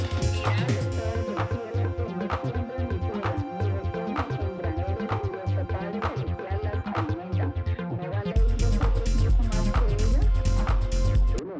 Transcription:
Already playing: string section F4 C5 G#5
0.04 snare, ride
0.11 acid bass F2, snare, ride, shaker
0.16 snare, ride
0.22 acid bass D#2, mid tom, open hi-hat
0.34 acid bass F2, ride, shaker
0.45 acid bass G#2, snare, clap, ride, shaker
0.57 acid bass C3, snare, high tom, ride, shaker
0.68 acid bass G#2, snare, mid tom, open hi-hat, ride
0.81 mid tom, shaker
0.92 acid bass F2, crash
1.04 acid bass F2
1.15 acid bass F2, cross-stick
1.27 acid bass G#3
1.38 acid bass G#2, clap
1.51 acid bass G2, string section G5, cross-stick
1.74 acid bass G2
1.85 acid bass F2, cross-stick
1.97 acid bass F2
2.08 acid bass F3
2.21 acid bass G#3, cross-stick
2.31 acid bass F2, clap
2.44 acid bass C3
2.55 acid bass F2, cross-stick
2.78 acid bass F2
2.90 acid bass F2, cross-stick
3.01 acid bass F2
3.14 acid bass G#3, clap
3.24 acid bass G#2, cross-stick, clap
3.37 acid bass G2
3.60 acid bass G2, cross-stick
3.71 acid bass F2
3.83 acid bass F2
3.94 acid bass F3, cross-stick
4.07 acid bass G#3
4.17 acid bass F2, clap
4.30 acid bass C3, cross-stick
4.41 acid bass F2
4.64 acid bass F2, cross-stick
4.76 acid bass F2
4.87 acid bass F2
5.00 acid bass G#3, cross-stick
5.10 acid bass G#2, clap
5.23 acid bass G2
5.34 cross-stick
5.46 acid bass G2
5.57 acid bass F2
5.69 acid bass F2, cross-stick
5.80 acid bass F3
5.93 acid bass G#3
6.03 acid bass F2, cross-stick, clap
6.16 acid bass C3
6.27 acid bass F2
6.39 cross-stick
6.50 acid bass F2
6.62 acid bass F2
6.73 acid bass F2, cross-stick
6.86 acid bass G#3, clap
6.96 acid bass G#2, clap
7.09 acid bass G2, cross-stick
7.32 acid bass G2
7.43 acid bass F2, cross-stick
7.55 acid bass F2
7.66 acid bass F2
7.79 acid bass F3, cross-stick
7.89 acid bass G#2
8.02 acid bass D#3
8.13 acid bass G#2
8.25 acid bass F3
8.36 acid bass F2, string section F4, kick, ride, shaker
8.48 acid bass F2, string section C5, shaker
8.59 sub bass F1, acid bass F2, mid tom, open hi-hat, ride
8.72 acid bass G#3, shaker
8.82 acid bass G#2, kick, snare, clap, ride, shaker
8.94 acid bass G2, snare, shaker
9.06 sub bass F1, open hi-hat, ride
9.18 acid bass G2, ride, shaker
9.29 acid bass F2, kick, ride, shaker
9.42 acid bass F2, shaker
9.52 sub bass D#1, acid bass F3, open hi-hat, ride
9.64 acid bass G#3, shaker
9.75 acid bass F2, kick, snare, clap, ride, shaker
9.88 acid bass C3, mid tom, shaker
9.98 sub bass F1, acid bass F2, snare, open hi-hat, ride
10.11 kick, shaker
10.22 acid bass F2, kick, ride, shaker
10.34 acid bass F2, shaker
10.45 sub bass F1, acid bass F2, snare, mid tom, open hi-hat, ride
10.57 acid bass G#3, clap, shaker
10.68 acid bass G#2, kick, snare, clap, ride, shaker
10.81 acid bass G2, snare, shaker
10.92 sub bass F1, open hi-hat, ride
11.04 acid bass G2, shaker
11.15 acid bass F2, kick, ride, shaker
11.27 acid bass F2, shaker

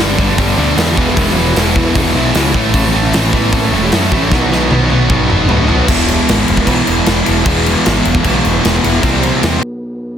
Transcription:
Already playing: picked electric bass G1
0.00 distorted electric guitar G2 D3 G3 B3 D4
0.18 picked electric bass G1, distorted electric guitar G2 D3 G3 B3 D4, kick
0.37 picked electric bass G1, distorted electric guitar G2 D3 G3 B3 D4, kick, open hi-hat
0.57 picked electric bass D2, distorted electric guitar G2 D3 G3 B3 D4
0.76 picked electric bass E2, distorted electric guitar G2 D3 G3 B3 D4, snare, open hi-hat
0.96 picked electric bass E1, distorted electric guitar E2 B2 E3 G#3 B3 E4, kick
1.16 picked electric bass E1, distorted electric guitar E2 B2 E3 G#3 B3 E4, kick, open hi-hat
1.36 distorted electric guitar E2 B2 E3 G#3 B3 E4
1.55 picked electric bass E1, distorted electric guitar E2 B2 E3 G#3 B3 E4, snare, open hi-hat
1.74 picked electric bass E1, distorted electric guitar E2 B2 E3 G#3 B3 E4, kick
1.95 picked electric bass E1, distorted electric guitar E2 B2 E3 G#3 B3 E4, kick, open hi-hat
2.14 picked electric bass B1, distorted electric guitar E2 B2 E3 G#3 B3 E4
2.35 picked electric bass C#2, distorted electric guitar E2 B2 E3 G#3 B3 E4, snare, open hi-hat
2.54 picked electric bass A1, distorted electric guitar A2 E3 A3 C#4 E4, kick
2.74 picked electric bass A1, distorted electric guitar A2 E3 A3 C#4 E4, kick, open hi-hat
2.94 distorted electric guitar A2 E3 A3 C#4 E4
3.13 picked electric bass A1, distorted electric guitar A2 E3 A3 C#4 E4, snare, open hi-hat
3.33 picked electric bass A1, distorted electric guitar A2 E3 A3 C#4 E4, kick
3.53 picked electric bass A1, distorted electric guitar A2 E3 A3 C#4 E4, kick, open hi-hat
3.71 picked electric bass E1, distorted electric guitar A2 E3 A3 C#4 E4
3.92 picked electric bass F#2, distorted electric guitar A2 E3 A3 C#4 E4, snare, open hi-hat
4.12 picked electric bass A1, distorted electric guitar A2 E3 A3 C#4 E4, kick
4.31 picked electric bass B1, distorted electric guitar B2 D#3 F#3 B3 D#4, kick, snare
4.51 distorted electric guitar B2 D#3 F#3 B3 D#4, snare
4.70 picked electric bass B1, distorted electric guitar B2 D#3 F#3 B3 D#4, high tom
4.90 picked electric bass B1, distorted electric guitar B2 D#3 F#3 B3 D#4, high tom
5.09 picked electric bass B1, distorted electric guitar B2 D#3 F#3 B3 D#4, kick, mid tom
5.29 picked electric bass F#1, distorted electric guitar B2 D#3 F#3 B3 D#4, mid tom
5.48 picked electric bass A2, distorted electric guitar B2 D#3 F#3 B3 D#4, floor tom
5.68 picked electric bass B1, distorted electric guitar B2 D#3 F#3 B3 D#4, floor tom
5.86 picked electric bass E1, distorted electric guitar E2 B2 E3 G#3 B3 E4, kick, crash
6.08 crash
6.29 picked electric bass G#1, snare, crash
6.48 picked electric bass E1, crash
6.57 kick
6.66 picked electric bass B1, distorted electric guitar E2 B2 E3, kick, crash
6.87 picked electric bass E1, crash
7.06 picked electric bass E1, snare, crash
7.25 picked electric bass E1, distorted electric guitar E3 G#3 B3 E4, crash
7.45 picked electric bass E1, distorted electric guitar E2 B2 E3 G#3 B3 E4, kick, crash
7.66 crash
7.86 picked electric bass G#1, snare, crash
8.05 picked electric bass E1, crash
8.15 kick
8.24 picked electric bass B1, distorted electric guitar E2 B2 E3, kick, crash
8.45 picked electric bass E1, crash
8.65 picked electric bass E1, snare, crash
8.84 picked electric bass E1, distorted electric guitar E3 G#3 B3 E4, crash
9.02 picked electric bass C2, distorted electric guitar C3 E3 G3 C4 E4, kick, crash
9.23 crash
9.43 picked electric bass E2, snare, crash

